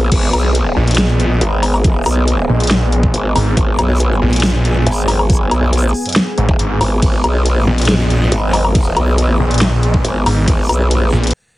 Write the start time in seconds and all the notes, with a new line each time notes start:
Already playing: A#1 B3 G#4 F#5
0.12 G#1 D#5, kick, closed hi-hat, crash
0.33 B1, closed hi-hat, low woodblock
0.55 closed hi-hat
0.76 A#1
0.88 closed hi-hat
0.91 closed hi-hat
0.95 snare, closed hi-hat
0.98 closed hi-hat
1.20 closed hi-hat
1.41 G#1, closed hi-hat
1.63 open hi-hat, low woodblock
1.74 low woodblock
1.84 kick, closed hi-hat
2.06 B1, closed hi-hat, low woodblock
2.28 closed hi-hat
2.49 A#1
2.60 closed hi-hat
2.64 closed hi-hat
2.67 snare, closed hi-hat
2.71 closed hi-hat
2.92 closed hi-hat
3.03 kick
3.14 G#1, closed hi-hat
3.35 G#1, open hi-hat, low woodblock
3.57 G#1 G#5, kick, closed hi-hat
3.79 B1, closed hi-hat, low woodblock
4.00 closed hi-hat
4.22 A#1
4.33 closed hi-hat
4.36 closed hi-hat
4.40 snare, closed hi-hat
4.65 closed hi-hat
4.87 G#1, closed hi-hat
5.08 open hi-hat, low woodblock
5.19 low woodblock
5.30 G1, kick, closed hi-hat
5.51 B1, closed hi-hat, low woodblock
5.73 closed hi-hat
6.06 closed hi-hat
6.09 closed hi-hat
6.13 snare, closed hi-hat
6.16 closed hi-hat
6.38 G#1, closed hi-hat
6.49 D#1, kick
6.59 G#1, closed hi-hat
6.81 G#1, open hi-hat, low woodblock
7.02 G#1 D#5, kick, closed hi-hat, ride
7.24 B1, closed hi-hat, low woodblock
7.46 closed hi-hat, ride
7.67 A#1
7.78 closed hi-hat
7.82 closed hi-hat
7.85 snare, closed hi-hat
7.89 closed hi-hat, ride
8.10 closed hi-hat
8.32 G#1, closed hi-hat, ride
8.53 open hi-hat, low woodblock
8.64 low woodblock
8.75 kick, closed hi-hat, ride
8.97 B1, closed hi-hat, low woodblock
9.18 closed hi-hat, ride
9.40 A#1
9.51 closed hi-hat
9.54 closed hi-hat
9.58 snare, closed hi-hat
9.61 closed hi-hat, ride
9.83 closed hi-hat
9.94 kick
10.04 G#1, closed hi-hat, ride
10.26 G#1, open hi-hat, low woodblock
10.48 G#1 B4, kick, closed hi-hat, ride
10.69 B1, closed hi-hat, low woodblock
10.91 closed hi-hat, ride
11.12 A#1
11.24 closed hi-hat
11.27 closed hi-hat
11.31 closed hi-hat